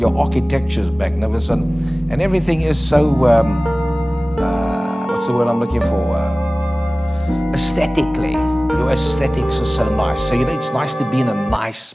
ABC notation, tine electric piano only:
X:1
M:4/4
L:1/8
Q:"Swing 16ths" 1/4=83
K:Dphr
V:1 name="Tine electric piano"
^G2 z6 | z2 B2 A2 B2 | d6 E E | B A G c4- c |]
V:2 name="Tine electric piano"
[F,_A,C]4 [^D,F,=B,]3 z | [E,F,B,D] z3 [G,B,^C]4 | [F,_A,C] z3 [F,=B,E] z3 | [E,B,D] z6 z |]